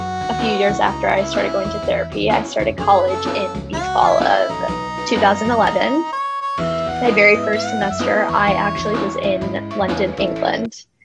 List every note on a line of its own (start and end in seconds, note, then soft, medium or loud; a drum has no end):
0.00 0.20 F#2 loud
0.00 0.91 F#4 loud
0.21 kick medium
0.21 closed hi-hat medium
0.21 tambourine medium
0.30 0.48 D#2 medium
0.39 0.54 B3 medium
0.39 0.55 D#4 loud
0.39 0.55 F#4 loud
0.39 0.55 B4 loud
0.39 snare medium
0.39 clap medium
0.39 closed hi-hat loud
0.39 tambourine medium
0.55 snare soft
0.68 0.76 C#2 medium
0.68 1.31 C#3 medium
0.68 1.05 C#4 loud
0.68 1.05 E4 medium
0.68 1.05 G#4 medium
0.68 1.05 C#5 loud
0.68 kick loud
0.68 open hi-hat medium
0.68 tambourine soft
0.78 0.85 C2 medium
0.87 1.61 C#2 loud
0.87 1.09 D#4 medium
0.87 closed hi-hat loud
0.87 tambourine soft
1.09 1.20 D#4 medium
1.16 1.71 C#4 medium
1.16 1.21 D#4 soft
1.16 2.13 E4 loud
1.16 1.72 G#4 medium
1.16 1.72 C#5 medium
1.16 snare soft
1.16 closed hi-hat medium
1.16 tambourine medium
1.22 1.74 E4 medium
1.35 1.50 C#4 medium
1.35 1.50 E4 medium
1.35 1.50 G#4 medium
1.35 1.51 C#5 medium
1.35 snare loud
1.35 clap medium
1.35 closed hi-hat medium
1.35 tambourine medium
1.64 1.78 E2 medium
1.64 kick medium
1.64 closed hi-hat medium
1.64 tambourine soft
1.74 closed hi-hat medium
1.82 2.10 E2 medium
1.82 kick medium
1.82 closed hi-hat loud
1.82 tambourine medium
2.12 kick medium
2.12 closed hi-hat medium
2.12 tambourine medium
2.21 2.38 D#2 medium
2.30 2.45 C#4 medium
2.30 2.45 E4 medium
2.30 2.46 G#4 medium
2.30 2.46 C#5 medium
2.30 snare loud
2.30 clap medium
2.30 closed hi-hat loud
2.30 tambourine medium
2.59 2.66 C#2 medium
2.59 2.70 C#4 medium
2.59 2.71 E4 medium
2.59 2.71 G#4 medium
2.59 2.71 C#5 medium
2.59 kick loud
2.59 closed hi-hat medium
2.59 tambourine medium
2.68 2.75 F1 loud
2.78 3.51 F#1 loud
2.78 2.95 C#4 medium
2.78 2.95 F#4 medium
2.78 3.02 G#4 loud
2.78 2.95 A4 medium
2.78 2.96 C#5 medium
2.78 kick loud
2.78 closed hi-hat medium
2.78 tambourine soft
3.00 3.11 B4 medium
3.06 3.62 C#4 medium
3.06 3.62 F#4 medium
3.06 3.62 A4 medium
3.06 3.56 A4 loud
3.06 3.62 C#5 medium
3.06 snare soft
3.06 closed hi-hat medium
3.06 tambourine soft
3.25 3.40 C#4 loud
3.25 3.40 F#4 medium
3.25 3.41 A4 medium
3.25 3.41 C#5 loud
3.25 snare loud
3.25 clap medium
3.25 closed hi-hat medium
3.25 tambourine medium
3.40 closed hi-hat medium
3.55 3.68 C#2 medium
3.55 kick loud
3.55 closed hi-hat medium
3.55 tambourine soft
3.73 4.01 C#2 medium
3.73 4.10 F#4 loud
3.73 kick medium
3.73 closed hi-hat medium
3.73 tambourine medium
4.02 kick loud
4.02 closed hi-hat medium
4.02 tambourine medium
4.10 4.28 B1 medium
4.10 4.21 E4 loud
4.20 4.35 C#4 medium
4.20 4.53 E4 loud
4.20 4.36 F#4 medium
4.20 4.36 A4 medium
4.20 4.36 C#5 loud
4.20 snare loud
4.20 clap medium
4.20 closed hi-hat medium
4.20 tambourine medium
4.49 4.56 A1 medium
4.49 4.61 C#4 medium
4.49 6.11 D#4 loud
4.49 4.61 F#4 medium
4.49 4.61 A4 medium
4.49 4.61 C#5 medium
4.49 closed hi-hat medium
4.49 tambourine medium
4.59 4.65 A#1 medium
4.68 5.03 B1 loud
4.68 5.41 B2 medium
4.68 4.86 D#4 medium
4.68 4.86 F#4 medium
4.68 4.86 B4 medium
4.68 4.86 D#5 medium
4.68 kick loud
4.68 closed hi-hat loud
4.68 tambourine soft
4.98 5.52 D#4 medium
4.98 5.52 F#4 medium
4.98 5.53 B4 medium
4.98 5.53 D#5 medium
4.98 closed hi-hat medium
4.98 tambourine medium
5.07 snare soft
5.15 5.37 F#2 medium
5.15 5.30 B3 medium
5.15 5.30 D#4 loud
5.15 5.31 F#4 loud
5.15 5.31 B4 loud
5.15 snare loud
5.15 clap medium
5.15 closed hi-hat medium
5.15 tambourine medium
5.30 closed hi-hat medium
5.45 5.58 F#2 medium
5.45 kick loud
5.45 closed hi-hat medium
5.45 tambourine soft
5.54 closed hi-hat medium
5.63 kick loud
5.63 crash medium
6.12 6.38 C#5 loud
6.42 6.61 C#5 loud
6.58 7.30 E2 loud
6.58 7.31 E3 medium
6.58 7.02 B3 medium
6.58 7.02 E4 medium
6.58 7.02 G#4 medium
6.58 7.02 B4 medium
6.58 7.02 E5 medium
6.58 6.90 E5 loud
6.58 kick loud
6.58 crash loud
6.58 tambourine soft
6.86 7.09 F#5 loud
6.86 kick medium
6.86 snare soft
6.86 ride medium
6.86 tambourine soft
6.96 ride medium
7.04 7.20 B3 medium
7.04 7.20 E4 medium
7.04 7.20 G#4 medium
7.04 7.21 B4 medium
7.04 7.47 D#5 loud
7.04 snare loud
7.04 clap loud
7.04 ride medium
7.04 tambourine medium
7.34 7.48 G#2 loud
7.34 7.84 B3 medium
7.34 7.84 E4 medium
7.34 7.84 G#4 medium
7.34 7.84 B4 medium
7.34 7.84 E5 medium
7.34 ride medium
7.34 tambourine soft
7.45 7.54 E5 loud
7.53 7.81 G#2 medium
7.53 7.93 F#5 loud
7.53 ride medium
7.53 tambourine medium
7.81 kick medium
7.81 ride medium
7.81 tambourine medium
7.90 8.08 F#2 medium
7.90 8.02 E5 medium
7.99 8.15 B3 medium
7.99 8.15 E4 medium
7.99 8.15 G#4 medium
7.99 8.15 B4 medium
7.99 8.32 D#5 loud
7.99 snare loud
7.99 clap medium
7.99 ride medium
7.99 tambourine medium
8.14 8.36 B3 medium
8.14 8.36 E4 medium
8.14 8.37 G#4 medium
8.14 8.37 B4 medium
8.14 8.37 E5 medium
8.14 snare soft
8.29 8.36 E2 loud
8.29 9.24 C#5 loud
8.29 ride medium
8.29 tambourine medium
8.38 8.45 D#2 medium
8.47 9.23 E2 loud
8.47 9.20 E3 medium
8.47 8.91 C#4 medium
8.47 8.91 E4 medium
8.47 8.91 G#4 medium
8.47 8.91 C#5 medium
8.47 8.91 E5 medium
8.47 kick loud
8.47 ride medium
8.47 tambourine soft
8.76 kick medium
8.76 ride medium
8.76 tambourine medium
8.86 snare soft
8.86 ride medium
8.94 9.09 C#4 medium
8.94 9.09 E4 medium
8.94 9.10 G#4 medium
8.94 9.10 C#5 medium
8.94 snare loud
8.94 clap loud
8.94 ride medium
8.94 tambourine medium
9.23 9.37 G#2 medium
9.23 9.73 C#4 medium
9.23 9.73 E4 medium
9.23 9.73 G#4 medium
9.23 9.42 C#5 medium
9.23 9.42 E5 loud
9.23 kick medium
9.23 ride medium
9.41 9.69 G#2 medium
9.41 9.70 D#5 medium
9.41 9.70 B5 medium
9.41 kick loud
9.41 ride medium
9.41 tambourine medium
9.70 9.89 E5 medium
9.70 9.88 C#6 medium
9.70 ride medium
9.70 tambourine medium
9.80 9.87 F#2 loud
9.88 10.10 E2 loud
9.88 10.04 C#4 loud
9.88 10.04 E4 loud
9.88 10.04 G#4 loud
9.88 10.35 B4 medium
9.88 10.04 C#5 medium
9.88 10.35 G#5 medium
9.88 snare medium
9.88 clap medium
9.88 ride medium
9.88 tambourine medium
10.04 snare soft
10.17 10.66 A1 loud
10.17 10.66 A2 medium
10.17 10.66 C#4 loud
10.17 10.66 E4 medium
10.17 10.66 A4 medium
10.17 10.66 C#5 medium
10.17 10.66 E5 loud
10.17 kick loud
10.17 ride medium
10.17 tambourine medium
10.27 ride soft
10.36 ride medium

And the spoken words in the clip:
a few years after I started going to therapy, I started college in the fall of 2011. My very first semester, I actually was in London, England.